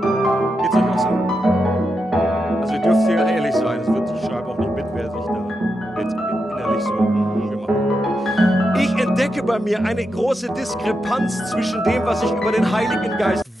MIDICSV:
0, 0, Header, 1, 2, 480
1, 0, Start_track
1, 0, Tempo, 347826
1, 1017, Time_signature, 4, 2, 24, 8
1, 18524, End_track
2, 0, Start_track
2, 0, Title_t, "Upright piano"
2, 0, Program_c, 0, 0
2, 35, Note_on_c, 0, 86, 109
2, 41, Note_on_c, 0, 36, 80
2, 43, Note_on_c, 0, 48, 92
2, 293, Control_c, 0, 64, 127
2, 339, Note_on_c, 0, 84, 98
2, 343, Note_off_c, 0, 86, 0
2, 358, Note_on_c, 0, 76, 63
2, 361, Note_on_c, 0, 79, 72
2, 456, Note_off_c, 0, 36, 0
2, 457, Note_off_c, 0, 48, 0
2, 530, Note_on_c, 0, 52, 55
2, 539, Note_on_c, 0, 58, 47
2, 545, Note_on_c, 0, 67, 57
2, 556, Control_c, 0, 64, 0
2, 796, Note_off_c, 0, 52, 0
2, 803, Note_off_c, 0, 58, 0
2, 803, Note_off_c, 0, 76, 0
2, 805, Note_off_c, 0, 79, 0
2, 807, Note_off_c, 0, 67, 0
2, 814, Note_on_c, 0, 81, 93
2, 827, Note_off_c, 0, 84, 0
2, 997, Note_on_c, 0, 83, 94
2, 1006, Note_on_c, 0, 47, 97
2, 1007, Note_off_c, 0, 81, 0
2, 1007, Note_on_c, 0, 35, 90
2, 1015, Note_on_c, 0, 78, 75
2, 1017, Note_on_c, 0, 75, 85
2, 1259, Control_c, 0, 64, 127
2, 1293, Note_off_c, 0, 78, 0
2, 1294, Note_off_c, 0, 75, 0
2, 1305, Note_off_c, 0, 83, 0
2, 1319, Note_on_c, 0, 81, 88
2, 1331, Note_on_c, 0, 78, 59
2, 1332, Note_on_c, 0, 75, 68
2, 1419, Note_off_c, 0, 47, 0
2, 1420, Note_off_c, 0, 35, 0
2, 1515, Note_on_c, 0, 54, 69
2, 1515, Note_on_c, 0, 59, 61
2, 1518, Control_c, 0, 64, 0
2, 1527, Note_on_c, 0, 63, 62
2, 1771, Note_off_c, 0, 78, 0
2, 1772, Note_off_c, 0, 75, 0
2, 1775, Note_off_c, 0, 54, 0
2, 1775, Note_off_c, 0, 59, 0
2, 1782, Note_on_c, 0, 83, 105
2, 1783, Note_off_c, 0, 63, 0
2, 1798, Note_off_c, 0, 81, 0
2, 1972, Note_off_c, 0, 83, 0
2, 1976, Note_on_c, 0, 78, 89
2, 1985, Note_on_c, 0, 42, 75
2, 1991, Note_on_c, 0, 30, 88
2, 1997, Note_on_c, 0, 75, 75
2, 1998, Note_on_c, 0, 71, 67
2, 2264, Note_off_c, 0, 71, 0
2, 2265, Note_off_c, 0, 75, 0
2, 2275, Note_off_c, 0, 78, 0
2, 2277, Note_on_c, 0, 80, 79
2, 2285, Note_on_c, 0, 71, 75
2, 2291, Note_on_c, 0, 75, 66
2, 2391, Note_off_c, 0, 42, 0
2, 2394, Note_off_c, 0, 30, 0
2, 2453, Note_on_c, 0, 54, 52
2, 2463, Note_on_c, 0, 59, 47
2, 2476, Note_on_c, 0, 63, 51
2, 2719, Note_off_c, 0, 54, 0
2, 2719, Note_on_c, 0, 78, 72
2, 2726, Note_off_c, 0, 59, 0
2, 2728, Note_off_c, 0, 71, 0
2, 2732, Note_off_c, 0, 75, 0
2, 2736, Note_off_c, 0, 63, 0
2, 2758, Note_off_c, 0, 80, 0
2, 2921, Note_off_c, 0, 78, 0
2, 2926, Note_on_c, 0, 40, 100
2, 2934, Note_on_c, 0, 28, 75
2, 2934, Note_on_c, 0, 71, 72
2, 2934, Note_on_c, 0, 80, 96
2, 2951, Note_on_c, 0, 76, 78
2, 3186, Control_c, 0, 64, 127
2, 3341, Note_off_c, 0, 40, 0
2, 3345, Note_off_c, 0, 28, 0
2, 3429, Note_on_c, 0, 56, 59
2, 3432, Note_on_c, 0, 59, 55
2, 3436, Control_c, 0, 64, 0
2, 3437, Note_on_c, 0, 64, 59
2, 3661, Note_off_c, 0, 71, 0
2, 3670, Note_off_c, 0, 76, 0
2, 3691, Note_off_c, 0, 56, 0
2, 3694, Note_off_c, 0, 59, 0
2, 3697, Note_off_c, 0, 64, 0
2, 3710, Note_on_c, 0, 78, 93
2, 3716, Note_off_c, 0, 80, 0
2, 3897, Note_off_c, 0, 78, 0
2, 3899, Note_on_c, 0, 76, 85
2, 3904, Note_on_c, 0, 33, 62
2, 3904, Note_on_c, 0, 45, 78
2, 3915, Note_on_c, 0, 69, 70
2, 3920, Note_on_c, 0, 73, 69
2, 4140, Control_c, 0, 64, 127
2, 4182, Note_off_c, 0, 73, 0
2, 4185, Note_off_c, 0, 69, 0
2, 4198, Note_off_c, 0, 76, 0
2, 4203, Note_on_c, 0, 73, 79
2, 4311, Note_off_c, 0, 33, 0
2, 4311, Note_off_c, 0, 45, 0
2, 4375, Note_off_c, 0, 73, 0
2, 4379, Note_on_c, 0, 78, 104
2, 4386, Note_on_c, 0, 57, 43
2, 4391, Note_on_c, 0, 61, 43
2, 4392, Note_on_c, 0, 64, 57
2, 4396, Note_on_c, 0, 73, 74
2, 4398, Note_on_c, 0, 69, 76
2, 4402, Control_c, 0, 64, 0
2, 4649, Note_off_c, 0, 57, 0
2, 4652, Note_off_c, 0, 61, 0
2, 4653, Note_off_c, 0, 64, 0
2, 4666, Note_off_c, 0, 73, 0
2, 4667, Note_off_c, 0, 69, 0
2, 4678, Note_off_c, 0, 78, 0
2, 4684, Note_on_c, 0, 76, 65
2, 4864, Note_off_c, 0, 76, 0
2, 4875, Note_on_c, 0, 75, 90
2, 4883, Note_on_c, 0, 47, 78
2, 4886, Note_on_c, 0, 66, 64
2, 4893, Note_on_c, 0, 71, 61
2, 4901, Note_on_c, 0, 63, 79
2, 5112, Control_c, 0, 64, 127
2, 5259, Note_off_c, 0, 47, 0
2, 5269, Note_off_c, 0, 63, 0
2, 5344, Note_on_c, 0, 27, 74
2, 5345, Note_on_c, 0, 39, 73
2, 5356, Control_c, 0, 64, 0
2, 5703, Note_off_c, 0, 27, 0
2, 5704, Note_off_c, 0, 39, 0
2, 5834, Note_on_c, 0, 28, 60
2, 5835, Note_on_c, 0, 40, 68
2, 6189, Note_off_c, 0, 28, 0
2, 6190, Note_off_c, 0, 40, 0
2, 6259, Note_off_c, 0, 66, 0
2, 6263, Note_off_c, 0, 71, 0
2, 6309, Note_off_c, 0, 75, 0
2, 6323, Note_on_c, 0, 27, 70
2, 6330, Note_on_c, 0, 39, 71
2, 6675, Note_off_c, 0, 27, 0
2, 6680, Note_off_c, 0, 39, 0
2, 6797, Note_on_c, 0, 40, 61
2, 6804, Note_on_c, 0, 28, 64
2, 7019, Control_c, 0, 64, 127
2, 7091, Note_on_c, 0, 83, 63
2, 7106, Note_on_c, 0, 71, 46
2, 7199, Note_off_c, 0, 40, 0
2, 7203, Note_off_c, 0, 28, 0
2, 7264, Note_off_c, 0, 71, 0
2, 7268, Note_off_c, 0, 83, 0
2, 7279, Note_on_c, 0, 80, 69
2, 7280, Control_c, 0, 64, 0
2, 7287, Note_on_c, 0, 56, 38
2, 7290, Note_on_c, 0, 59, 52
2, 7302, Note_on_c, 0, 68, 60
2, 7544, Note_off_c, 0, 56, 0
2, 7546, Note_off_c, 0, 59, 0
2, 7561, Note_off_c, 0, 68, 0
2, 7568, Note_off_c, 0, 80, 0
2, 7586, Note_on_c, 0, 92, 72
2, 7600, Note_on_c, 0, 80, 57
2, 7728, Note_on_c, 0, 47, 59
2, 7734, Note_on_c, 0, 35, 59
2, 7989, Control_c, 0, 64, 127
2, 8022, Note_on_c, 0, 90, 55
2, 8028, Note_off_c, 0, 80, 0
2, 8037, Note_on_c, 0, 78, 53
2, 8053, Note_off_c, 0, 92, 0
2, 8142, Note_off_c, 0, 47, 0
2, 8146, Note_off_c, 0, 35, 0
2, 8209, Note_off_c, 0, 78, 0
2, 8214, Note_off_c, 0, 90, 0
2, 8225, Note_on_c, 0, 87, 72
2, 8231, Note_on_c, 0, 57, 35
2, 8234, Note_on_c, 0, 75, 59
2, 8237, Note_on_c, 0, 59, 45
2, 8240, Control_c, 0, 64, 0
2, 8241, Note_on_c, 0, 63, 43
2, 8493, Note_off_c, 0, 57, 0
2, 8497, Note_off_c, 0, 59, 0
2, 8500, Note_off_c, 0, 63, 0
2, 8505, Note_off_c, 0, 75, 0
2, 8521, Note_off_c, 0, 87, 0
2, 8526, Note_on_c, 0, 88, 81
2, 8545, Note_on_c, 0, 76, 54
2, 8714, Note_on_c, 0, 28, 64
2, 8716, Note_on_c, 0, 40, 68
2, 8943, Control_c, 0, 64, 127
2, 8980, Note_off_c, 0, 76, 0
2, 9002, Note_on_c, 0, 87, 73
2, 9004, Note_off_c, 0, 88, 0
2, 9027, Note_on_c, 0, 75, 50
2, 9118, Note_off_c, 0, 28, 0
2, 9118, Note_off_c, 0, 40, 0
2, 9175, Note_on_c, 0, 85, 83
2, 9184, Note_off_c, 0, 75, 0
2, 9184, Note_off_c, 0, 87, 0
2, 9184, Note_on_c, 0, 59, 44
2, 9190, Note_on_c, 0, 56, 45
2, 9195, Note_on_c, 0, 73, 72
2, 9199, Note_on_c, 0, 64, 46
2, 9204, Control_c, 0, 64, 0
2, 9448, Note_off_c, 0, 59, 0
2, 9452, Note_off_c, 0, 56, 0
2, 9459, Note_off_c, 0, 64, 0
2, 9464, Note_on_c, 0, 84, 84
2, 9466, Note_off_c, 0, 73, 0
2, 9477, Note_off_c, 0, 85, 0
2, 9483, Note_on_c, 0, 72, 56
2, 9635, Note_on_c, 0, 32, 74
2, 9641, Note_on_c, 0, 44, 77
2, 9902, Control_c, 0, 64, 127
2, 10055, Note_off_c, 0, 32, 0
2, 10058, Note_off_c, 0, 44, 0
2, 10129, Note_on_c, 0, 56, 41
2, 10138, Note_on_c, 0, 60, 38
2, 10145, Note_on_c, 0, 66, 53
2, 10162, Control_c, 0, 64, 0
2, 10397, Note_off_c, 0, 56, 0
2, 10403, Note_off_c, 0, 60, 0
2, 10408, Note_off_c, 0, 66, 0
2, 10569, Note_off_c, 0, 72, 0
2, 10600, Note_on_c, 0, 49, 96
2, 10602, Note_on_c, 0, 37, 77
2, 10615, Note_off_c, 0, 84, 0
2, 10865, Control_c, 0, 64, 127
2, 10904, Note_on_c, 0, 83, 84
2, 10915, Note_on_c, 0, 71, 62
2, 11018, Note_off_c, 0, 37, 0
2, 11018, Note_off_c, 0, 49, 0
2, 11087, Note_off_c, 0, 71, 0
2, 11095, Note_off_c, 0, 83, 0
2, 11096, Note_on_c, 0, 80, 95
2, 11109, Note_on_c, 0, 56, 51
2, 11113, Note_on_c, 0, 61, 61
2, 11114, Note_on_c, 0, 68, 63
2, 11121, Note_on_c, 0, 65, 56
2, 11122, Control_c, 0, 64, 0
2, 11371, Note_off_c, 0, 56, 0
2, 11374, Note_off_c, 0, 61, 0
2, 11379, Note_off_c, 0, 65, 0
2, 11385, Note_off_c, 0, 68, 0
2, 11397, Note_off_c, 0, 80, 0
2, 11397, Note_on_c, 0, 92, 101
2, 11420, Note_on_c, 0, 80, 75
2, 11558, Note_on_c, 0, 90, 101
2, 11566, Note_on_c, 0, 30, 78
2, 11566, Note_on_c, 0, 42, 79
2, 11579, Note_on_c, 0, 78, 64
2, 11580, Note_off_c, 0, 80, 0
2, 11581, Note_off_c, 0, 92, 0
2, 11818, Control_c, 0, 64, 127
2, 11857, Note_off_c, 0, 78, 0
2, 11868, Note_off_c, 0, 90, 0
2, 11869, Note_on_c, 0, 88, 79
2, 11882, Note_on_c, 0, 76, 57
2, 11981, Note_off_c, 0, 30, 0
2, 11981, Note_off_c, 0, 42, 0
2, 12051, Note_off_c, 0, 76, 0
2, 12057, Note_off_c, 0, 88, 0
2, 12059, Note_on_c, 0, 87, 81
2, 12070, Note_on_c, 0, 57, 46
2, 12070, Note_on_c, 0, 61, 46
2, 12076, Note_on_c, 0, 66, 46
2, 12076, Note_on_c, 0, 75, 60
2, 12080, Control_c, 0, 64, 0
2, 12331, Note_off_c, 0, 57, 0
2, 12332, Note_off_c, 0, 61, 0
2, 12336, Note_off_c, 0, 66, 0
2, 12346, Note_off_c, 0, 75, 0
2, 12354, Note_on_c, 0, 85, 78
2, 12358, Note_off_c, 0, 87, 0
2, 12372, Note_on_c, 0, 73, 55
2, 12507, Note_on_c, 0, 87, 82
2, 12517, Note_on_c, 0, 35, 66
2, 12519, Note_on_c, 0, 47, 73
2, 12529, Note_on_c, 0, 75, 55
2, 12536, Note_off_c, 0, 73, 0
2, 12539, Note_off_c, 0, 85, 0
2, 12793, Control_c, 0, 64, 127
2, 12935, Note_off_c, 0, 35, 0
2, 12936, Note_off_c, 0, 47, 0
2, 13003, Note_on_c, 0, 54, 50
2, 13010, Note_on_c, 0, 59, 41
2, 13025, Note_on_c, 0, 66, 46
2, 13034, Control_c, 0, 64, 0
2, 13272, Note_off_c, 0, 54, 0
2, 13277, Note_off_c, 0, 59, 0
2, 13288, Note_off_c, 0, 66, 0
2, 13497, Note_on_c, 0, 30, 55
2, 13501, Note_on_c, 0, 42, 54
2, 13906, Note_off_c, 0, 30, 0
2, 13909, Note_off_c, 0, 42, 0
2, 13977, Note_on_c, 0, 54, 34
2, 13986, Note_on_c, 0, 59, 42
2, 13991, Note_on_c, 0, 66, 41
2, 14216, Note_off_c, 0, 75, 0
2, 14242, Note_off_c, 0, 54, 0
2, 14248, Note_off_c, 0, 59, 0
2, 14252, Note_off_c, 0, 66, 0
2, 14261, Note_off_c, 0, 87, 0
2, 14463, Note_on_c, 0, 28, 62
2, 14463, Note_on_c, 0, 40, 75
2, 14698, Control_c, 0, 64, 127
2, 14757, Note_on_c, 0, 83, 66
2, 14771, Note_on_c, 0, 71, 46
2, 14869, Note_off_c, 0, 40, 0
2, 14870, Note_off_c, 0, 28, 0
2, 14934, Note_off_c, 0, 71, 0
2, 14940, Note_off_c, 0, 83, 0
2, 14955, Note_on_c, 0, 56, 44
2, 14957, Note_on_c, 0, 80, 80
2, 14958, Note_on_c, 0, 68, 52
2, 14961, Control_c, 0, 64, 0
2, 14961, Note_on_c, 0, 59, 48
2, 14971, Note_on_c, 0, 64, 46
2, 15215, Note_off_c, 0, 56, 0
2, 15219, Note_off_c, 0, 59, 0
2, 15226, Note_off_c, 0, 64, 0
2, 15226, Note_off_c, 0, 68, 0
2, 15245, Note_off_c, 0, 80, 0
2, 15251, Note_on_c, 0, 92, 80
2, 15265, Note_on_c, 0, 80, 57
2, 15425, Note_on_c, 0, 47, 66
2, 15427, Note_on_c, 0, 35, 61
2, 15658, Control_c, 0, 64, 127
2, 15698, Note_off_c, 0, 80, 0
2, 15723, Note_off_c, 0, 92, 0
2, 15723, Note_on_c, 0, 90, 67
2, 15748, Note_on_c, 0, 78, 56
2, 15830, Note_off_c, 0, 47, 0
2, 15832, Note_off_c, 0, 35, 0
2, 15894, Note_on_c, 0, 87, 76
2, 15902, Note_off_c, 0, 90, 0
2, 15903, Note_off_c, 0, 78, 0
2, 15903, Note_on_c, 0, 59, 38
2, 15905, Note_on_c, 0, 57, 43
2, 15906, Note_on_c, 0, 75, 64
2, 15911, Note_on_c, 0, 63, 42
2, 15920, Control_c, 0, 64, 0
2, 16165, Note_off_c, 0, 59, 0
2, 16167, Note_off_c, 0, 57, 0
2, 16172, Note_off_c, 0, 63, 0
2, 16179, Note_off_c, 0, 75, 0
2, 16186, Note_on_c, 0, 88, 73
2, 16194, Note_off_c, 0, 87, 0
2, 16203, Note_on_c, 0, 76, 57
2, 16361, Note_on_c, 0, 28, 77
2, 16368, Note_on_c, 0, 40, 92
2, 16370, Note_off_c, 0, 76, 0
2, 16374, Note_off_c, 0, 88, 0
2, 16624, Control_c, 0, 64, 127
2, 16649, Note_on_c, 0, 87, 72
2, 16677, Note_on_c, 0, 75, 55
2, 16776, Note_off_c, 0, 28, 0
2, 16780, Note_off_c, 0, 40, 0
2, 16844, Note_on_c, 0, 83, 80
2, 16845, Note_off_c, 0, 87, 0
2, 16846, Note_off_c, 0, 75, 0
2, 16855, Note_on_c, 0, 56, 49
2, 16864, Note_on_c, 0, 59, 53
2, 16867, Note_on_c, 0, 71, 77
2, 16874, Control_c, 0, 64, 0
2, 16876, Note_on_c, 0, 64, 65
2, 17120, Note_off_c, 0, 56, 0
2, 17126, Note_off_c, 0, 59, 0
2, 17134, Note_off_c, 0, 83, 0
2, 17135, Note_off_c, 0, 64, 0
2, 17135, Note_on_c, 0, 95, 100
2, 17139, Note_off_c, 0, 71, 0
2, 17154, Note_on_c, 0, 83, 74
2, 17343, Note_on_c, 0, 35, 70
2, 17355, Note_on_c, 0, 47, 81
2, 17586, Control_c, 0, 64, 127
2, 17601, Note_off_c, 0, 83, 0
2, 17625, Note_off_c, 0, 95, 0
2, 17637, Note_on_c, 0, 93, 91
2, 17651, Note_on_c, 0, 81, 70
2, 17748, Note_off_c, 0, 35, 0
2, 17755, Note_off_c, 0, 47, 0
2, 17804, Note_on_c, 0, 90, 103
2, 17812, Note_on_c, 0, 56, 45
2, 17813, Note_off_c, 0, 81, 0
2, 17817, Note_on_c, 0, 61, 54
2, 17818, Note_off_c, 0, 93, 0
2, 17822, Note_on_c, 0, 63, 49
2, 17824, Note_on_c, 0, 78, 66
2, 17832, Control_c, 0, 64, 0
2, 18077, Note_off_c, 0, 56, 0
2, 18081, Note_off_c, 0, 61, 0
2, 18084, Note_off_c, 0, 63, 0
2, 18097, Note_off_c, 0, 78, 0
2, 18100, Note_on_c, 0, 92, 83
2, 18108, Note_off_c, 0, 90, 0
2, 18115, Note_on_c, 0, 80, 68
2, 18282, Note_on_c, 0, 40, 84
2, 18284, Note_off_c, 0, 80, 0
2, 18284, Note_on_c, 0, 28, 82
2, 18290, Note_off_c, 0, 92, 0
2, 18524, Note_off_c, 0, 28, 0
2, 18524, Note_off_c, 0, 40, 0
2, 18524, End_track
0, 0, End_of_file